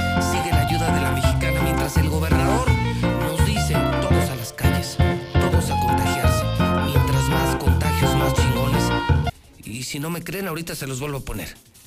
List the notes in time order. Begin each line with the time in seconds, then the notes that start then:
Already playing: F1 F5
0.16 C4 F4 A4, bombo rim, high conga, high timbale, short guiro
0.34 G5, bombo rim, high timbale, short guiro
0.52 A1 F5, bombo low, bombo rim, high conga, high timbale, long guiro
0.70 A1 G5
0.87 F1 C4 F4 A4 F5, bombo rim, high conga, high timbale, short guiro
1.06 bombo rim, high timbale, short guiro
1.23 C2 E5, bombo low, bombo rim, high conga, high timbale, long guiro
1.42 C5
1.59 C4 E4 G4, bombo rim, high conga, high timbale, short guiro
1.78 bombo rim, high timbale, short guiro
1.96 E2, bombo low, bombo rim, high conga, high timbale, long guiro
2.14 E2
2.31 C2 C4 E4 G4, bombo low, bombo rim, high conga, high timbale, low timbale, short guiro
2.49 bombo rim, high timbale, short guiro
2.67 A#1 A4, bombo low, bombo rim, high conga, high timbale, long guiro
2.85 A#4
3.03 D4 F4 A#4 C5, bombo rim, high conga, high timbale, short guiro
3.21 bombo rim, high timbale, short guiro
3.38 D2 A#4, bombo low, bombo rim, high conga, high timbale, long guiro
3.56 D2 F5
3.74 C2 D4 F4 A#4 E5, bombo rim, high conga, high timbale, low timbale, short guiro
3.92 D5, bombo rim, high timbale, short guiro
4.10 F2 C4 F4 A4 C5 F5, bombo low, low conga, high timbale, long guiro
4.63 F2 C4 F4 A4 C5 F5, bombo low, low conga, high timbale, long guiro
4.99 F2 C4 F4 A4 C5 F5, bombo low, low conga, high timbale, long guiro
5.35 F2 C4 F4 A4 C5 F5, bombo low, low conga, high timbale, long guiro
5.52 F1, bombo low, bombo rim, cowbell, high conga, long guiro
5.71 G#5
5.88 C4 F4 A4, bombo rim, cowbell, high conga, short guiro
6.06 F5, bombo rim, short guiro
6.23 A1 D#5, bombo low, bombo rim, cowbell, high conga, long guiro
6.42 A1 C5
6.59 F1 C4 F4 A4 D#5, bombo rim, cowbell, high conga, short guiro
6.78 C5, bombo rim, short guiro
6.95 C2 B4, bombo low, bombo rim, cowbell, high conga, long guiro
7.13 A#4, low conga
7.30 C4 E4 G4 A#4, bombo rim, cowbell, high conga, short guiro
7.49 bombo rim, short guiro
7.66 E2, bombo low, bombo rim, cowbell, high conga, long guiro
7.85 E2 A4
8.02 C2 C4 E4 G4 C5, bombo rim, cowbell, high conga, low conga, short guiro
8.20 bombo rim, short guiro
8.37 A#1 A#4, bombo low, bombo rim, cowbell, long guiro
8.56 C5
8.73 D4 F4 A#4, bombo rim, cowbell, high conga, short guiro
8.91 A#4, bombo rim, short guiro
9.09 D2, bombo low, bombo rim, cowbell, high conga, long guiro
9.27 D2 F5